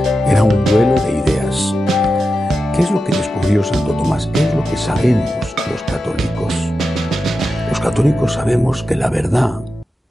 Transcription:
<<
  \new Staff \with { instrumentName = "Twelve-string acoustic guitar" } { \time 4/4 \key a \mixolydian \tempo 4 = 98 <c g c' d' g'>8. <c' d' g'>16 <c g c' d' g'>8 <g c' d' g'>8. <c' d' g'>8 <c' d' g'>16 <c g c' d' g'>8 <g c' d' g'>16 <c' d' g'>16 | <d a d' fis'>8. <a d' fis'>16 <d a d' fis'>8 <d a d' fis'>8. <a d' fis'>8. <d a d' fis'>8 <d a d' fis'>16 <a d' fis'>16 | <a, e a cis' e'>8. <a cis' e'>16 <a, e a cis' e'>8 <e a cis' e'>8. <a cis' e'>8. <a, e a cis' e'>8 <e a cis' e'>16 <a cis' e'>16 | <a, e a cis' e'>1 | }
  \new Staff \with { instrumentName = "Fingered electric bass" } { \clef bass \time 4/4 \key a \mixolydian c,4. r8 c,8 g,4. | d,8 r4. d,8 a,,4. | a,,8 r4. a,,8 e,4 g,,16 a,,16 | a,,1 | }
  \new DrumStaff \with { instrumentName = "Drums" } \drummode { \time 4/4 hh8 hh16 bd16 <hh sn>8 <hh bd>8 <hh bd>8 hh8 <hh sn>16 bd16 hh8 | <hh bd>8 hh8 <hh sn>8 <hh bd>8 <hh bd>8 hh8 <hh sn>8 hh8 | <hh bd>8 hh16 bd16 <hh ss>8 <hh bd>8 <bd sn>8 sn8 sn16 sn16 sn16 sn16 | <cymc sn tomfh>4 r4 r4 r4 | }
>>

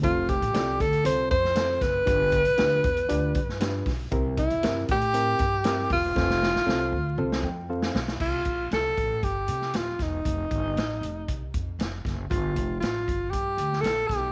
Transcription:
<<
  \new Staff \with { instrumentName = "Tenor saxophone" } { \time 4/4 \key f \major \tempo 4 = 117 f'8 g'4 a'8 c''8 c''4 b'8~ | b'2.~ b'8 r8 | r8 e'4 g'2 f'8~ | f'2. r4 |
f'4 a'4 g'4 f'8 ees'8~ | ees'2~ ees'8 r4. | f'4 f'4 g'4 a'8 g'8 | }
  \new Staff \with { instrumentName = "Reed electric piano" } { \time 4/4 \key f \major << { r1 | g,4. r2 r8 | c4. r2 r8 | r2 r8 g''8 f''4 |
r1 | r1 | r1 | } \\ { <c' f' a' c''>8 r8 <c' f' a' d''>8 r8 <c' f' a' c''>8 r8 <c' f' a' c''>8 r8 | <d' f' g' b'>8 r8 <d' f' g' b'>8 r8 <d' f' g' d''>8 r8 <d' f' g' b'>8 r8 | <c' e' g' bes'>8 r8 <c' e' g' bes'>8 r8 <c' e' g' bes'>8 r8 <c' e' g' bes'>8 r8 | <c' f' a' c''>8 r8 <c' f' a' c''>8 r8 <c' f' a' c''>8 r8 <c' f' a' c''>8 r8 |
r1 | r1 | r1 | } >> }
  \new Staff \with { instrumentName = "Upright bass" } { \clef bass \time 4/4 \key f \major f,,8. a,,16 c,8 d,8 c,8 f,4 ges,,8 | g,,8. b,,16 d,8 e,8 d,8 g,4 b,,8 | c,8. e,16 g,8 a,4 g,4 e,,8 | f,,8. a,,16 c,8 d,8 c,8 f,4 b,,8 |
c,8 bes,,8 c,8 a,,8 g,,8 c8 ees,,8 e,,8 | f,,8 g,,8 a,,8 f,,8 c,8 f,8 f,,8 ges,,8 | g,,8 f,,8 a,,8 g,,8 g,8 d,8 bes,,8 b,,8 | }
  \new DrumStaff \with { instrumentName = "Drums" } \drummode { \time 4/4 <hh bd>8 <hh bd>16 hh16 <hh sn>8 <hh bd>16 hh16 hh8 <hh bd>16 sn16 <hh sn>8 <hh bd sn>8 | <hh bd>8 <hh bd>16 hh16 <hh sn>8 <hh bd>16 hh16 hh8 <hh bd>16 sn16 <hh sn>8 <hho bd sn>8 | <hh bd>8 <hh bd>16 hh16 <hh sn>8 <hh bd>16 hh16 hh8 <hh bd>8 <hh sn>8 <hho bd>8 | <bd sn>16 sn16 sn16 sn16 sn4 r16 sn8. r16 sn16 sn16 sn16 |
<cymc bd>8 <hh bd>8 <hh sn>8 <hh bd>8 <hh bd>8 hh16 sn16 <hh sn>8 <hh bd sn>8 | <hh bd>8 <hh bd>8 <hh sn>8 hh8 <hh bd>8 <hh bd>8 <hh sn>8 <hh bd sn>8 | <hh bd>8 <hh bd>8 <hh sn>8 <hh bd>8 <hh bd>8 hh16 sn16 <hh sn>8 <hh bd sn>8 | }
>>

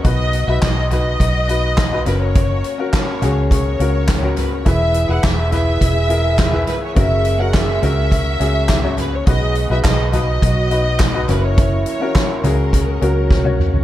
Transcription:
<<
  \new Staff \with { instrumentName = "Violin section" } { \time 4/4 \key fis \mixolydian \tempo 4 = 104 dis''8. e''16 dis''8 dis''2 b'16 cis''16~ | cis''4 cis''4 cis''4. b'16 cis''16 | e''8. fis''16 e''8 e''2 b'16 cis''16 | e''8. fis''16 e''8 e''2 b'16 cis''16 |
dis''8. e''16 dis''8 dis''2 b'16 cis''16~ | cis''8 cis''4 ais'2 r8 | }
  \new Staff \with { instrumentName = "Upright piano" } { \time 4/4 \key fis \mixolydian <dis' fis' b'>8. <dis' fis' b'>8. <dis' fis' b'>8. r16 <dis' fis' b'>8. <dis' fis' b'>16 <cis' fis' ais'>8~ | <cis' fis' ais'>8 r16 <cis' fis' ais'>8. <cis' fis' gis'>8. r16 <cis' fis' ais'>8. <cis' fis' ais'>8. | <e' gis' b'>8. <e' gis' b'>8. <e' gis' b'>8. r16 <e' gis' ais'>8. <e' gis' b'>8. | <cis' fis' ais'>8. <cis' fis' ais'>8. <cis' fis' ais'>8. r16 <cis' fis' gis'>8. <cis' fis' cis''>8. |
<dis' fis' b'>8. <dis' fis' b'>8. <dis' fis' b'>8. r16 <dis' fis' b'>8. <dis' fis' b'>16 <cis' fis' ais'>8~ | <cis' fis' ais'>8 r16 <cis' fis' ais'>8. <cis' fis' gis'>8. r16 <cis' fis' ais'>8. <cis' fis' cis''>8. | }
  \new Staff \with { instrumentName = "Upright piano" } { \clef bass \time 4/4 \key fis \mixolydian b,4. r2 r8 | r1 | e4. r2 r8 | r1 |
b,4. r2 r8 | r1 | }
  \new Staff \with { instrumentName = "Tonewheel organ" } { \time 4/4 \key fis \mixolydian << { fis'1~ | fis'1 | <e b>1 | fis'1~ |
fis'1~ | fis'1 | } \\ { <b dis'>2.~ <b dis'>8 <ais cis'>8~ | <ais cis'>1 | <e' gis'>1 | <ais cis'>1 |
<b dis'>2.~ <b dis'>8 <ais cis'>8~ | <ais cis'>1 | } >> }
  \new Staff \with { instrumentName = "French horn section" } { \time 4/4 \key fis \mixolydian r1 | r1 | <e e'>4. r8 <gis gis'>4. r8 | <gis gis'>2~ <gis gis'>8 r8 <fis fis'>8 r8 |
<gis gis'>4. r8 <fis fis'>4 r8 <e e'>8~ | <e e'>2 r8 <fis fis'>4 r8 | }
  \new Staff \with { instrumentName = "Fingered electric bass" } { \clef bass \time 4/4 \key fis \mixolydian b,,8. b,,16 r4 b,,4. fis,,8~ | fis,,8 r4 cis,4 cis,4. | e,,8. e,,16 e,,4 e,,4. r8 | fis,,4. cis,4 cis,4. |
b,,8. b,,16 b,,4 b,,4. fis,,8~ | fis,,8 r4 cis,4 cis,4. | }
  \new DrumStaff \with { instrumentName = "Drums" } \drummode { \time 4/4 <hh bd>8 hh8 <hc hh bd sn>8 <hh tomfh>8 <hh bd>8 hh8 <hc hh bd sn>16 tomfh16 <hh sn>8 | <hh bd>8 hh8 <hc hh bd sn>8 <hh tomfh>8 <hh bd>8 hh8 <hc hh bd sn>16 tomfh16 <hh sn tomfh>8 | <hh bd>8 hh8 <hc hh bd sn>8 <hh tomfh>8 <hh bd>8 hh8 <hc hh bd sn>16 tomfh16 <hh sn tomfh>8 | <hh bd>8 hh8 <hc hh bd sn>8 <hh tomfh>8 <hh bd>8 hh8 <hc hh bd sn>16 tomfh16 <hh tomfh>8 |
<hh bd>8 hh8 <hc hh bd sn>8 <hh tomfh>8 <hh bd>8 hh8 <hc hh bd sn>16 tomfh16 <hh sn tomfh>8 | <hh bd>8 hh8 <hc hh bd sn>8 <hh tomfh>8 <hh bd>8 hh8 <bd sn>16 tommh16 toml16 tomfh16 | }
>>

